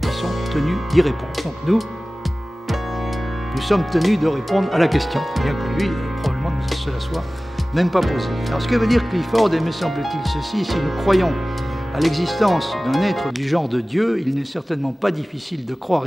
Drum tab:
CC |x-----|------|------|------|
HH |xxxxxx|xxxxxx|xxxxxx|xxxxxx|
SD |---o--|---o--|---o--|---o--|
BD |o-o--o|o----o|o-o--o|o-o--o|

CC |------|
HH |xxxxxx|
SD |---o--|
BD |------|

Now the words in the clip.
qui sont tenus d'y répondre. Donc nous, nous sommes tenus de répondre à la question, bien que lui, euh, probablement, ne se la soit même pas posée. Alors ce que veut dire Clifford, et me semble-t-il ceci, si nous croyons à l'existence d'un être du genre de Dieu, il n'est certainement pas difficile de croire